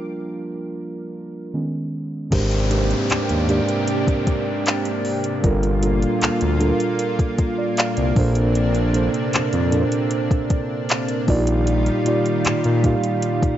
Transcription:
Already playing: F3 G3 A#3 D4 F4 A#4
1.54 D#3 G#3 B3 C#4
2.30 G#1 G#2 C3 G#3 A#3 D4 G4 A#4 C5, kick, closed hi-hat, crash, downlifter
2.51 closed hi-hat
2.69 G#2 G#3 D4 G4 A#4 B4, closed hi-hat
2.79 C5
2.91 closed hi-hat
3.10 D#2, clap, closed hi-hat
3.29 D#2, closed hi-hat
3.47 G#2 G#3 D4 G4 A#4 D5, closed hi-hat
3.69 closed hi-hat
3.88 closed hi-hat
4.07 kick, closed hi-hat
4.27 kick, closed hi-hat
4.66 clap, closed hi-hat
4.85 closed hi-hat
5.05 open hi-hat
5.24 closed hi-hat
5.42 G1 A#2 G3 A#3 D4 F4 A4 A#4, kick, closed hi-hat
5.63 closed hi-hat
5.81 G3 D4 F4 A4 A#4, closed hi-hat
6.02 closed hi-hat
6.21 D2, clap, closed hi-hat
6.41 D2, closed hi-hat
6.59 G3 D4 F4 A4 A#4, closed hi-hat
6.80 closed hi-hat
6.99 closed hi-hat
7.19 kick, closed hi-hat
7.38 kick, closed hi-hat
7.58 A#4 D5
7.77 D5 F5, clap, closed hi-hat
7.97 C2 A#4 D5, closed hi-hat
8.15 A#1 A#2 C3 A#3 D4 A4 C5, kick, open hi-hat
8.35 closed hi-hat
8.55 closed hi-hat
8.75 closed hi-hat
8.93 A#2 A#3 D4 A4 C5, closed hi-hat
9.14 closed hi-hat
9.33 F2, clap, closed hi-hat
9.53 F2, closed hi-hat
9.71 A#2 A#3 D4 A4 A#4, closed hi-hat
9.80 C5
9.92 closed hi-hat
10.11 closed hi-hat
10.31 kick, closed hi-hat
10.50 kick, closed hi-hat
10.89 clap, closed hi-hat
11.09 closed hi-hat
11.27 A#1 A#2 D#3 G3 A#3 D#4 F4 F#4 D5, kick, open hi-hat
11.36 G4
11.47 closed hi-hat
11.67 closed hi-hat
11.86 closed hi-hat
12.04 A#2 A#3 D#4 F4 G4 D5, closed hi-hat
12.26 closed hi-hat
12.45 A#2, clap, closed hi-hat
12.64 A#2, closed hi-hat
12.82 A#2 A#3 D#4 F4 G4 F5, kick, closed hi-hat
13.04 closed hi-hat
13.22 closed hi-hat, reverse cymbal
13.42 kick, closed hi-hat

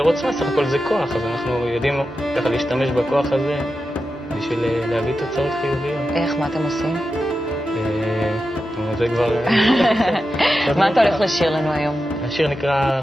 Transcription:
0.04 D3 D4, frame drum
0.22 F4
0.39 G4, frame drum
0.57 F4
1.10 F4, frame drum
1.46 frame drum
1.82 frame drum
2.18 D4, frame drum
2.35 F4
2.44 E4
2.52 D4, frame drum
2.71 C4
2.89 frame drum
2.97 D4
3.08 C4
3.24 D4, frame drum
3.60 frame drum
3.96 frame drum
4.29 D3 E4, frame drum
4.49 frame drum
4.67 frame drum
4.82 F4, frame drum
4.99 A4
5.03 frame drum
5.18 G4, frame drum
5.35 F4, frame drum
5.56 frame drum
5.73 frame drum
5.88 D4, frame drum
6.09 frame drum
6.26 D4, frame drum
6.42 E4, frame drum
6.62 frame drum
6.79 E4, frame drum
6.95 F4, frame drum
7.12 A4, frame drum
7.21 G4
7.30 E4, frame drum
7.47 D4
7.51 frame drum
7.65 E4
7.85 E4, frame drum
8.02 F4
8.22 frame drum
8.39 F4
8.55 D3 E4, frame drum
8.75 frame drum
8.93 frame drum
9.08 F4, frame drum
9.26 A4, frame drum
9.44 G4, frame drum
9.61 F4, frame drum
9.75 F4
9.81 F4, frame drum
9.97 E4, frame drum
10.13 D4, frame drum
10.34 frame drum
10.53 frame drum
10.68 E4, frame drum
10.88 frame drum
11.04 E4, frame drum
11.22 F4, frame drum
11.41 frame drum
11.57 E4, frame drum
11.75 D4, frame drum
11.93 frame drum
12.10 frame drum
12.46 frame drum
12.65 frame drum
12.81 D3 E4, frame drum

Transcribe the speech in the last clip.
עוצמה, סך הכל זה כוח, אז אנחנו יודעים ככה להשתמש בכוח הזה בשביל אה, להביא תוצאות חיוביות. איך, מה אתם עושים? זה כבר... אה, מה אתה. הולך לשיר לנו היום? השיר נקרא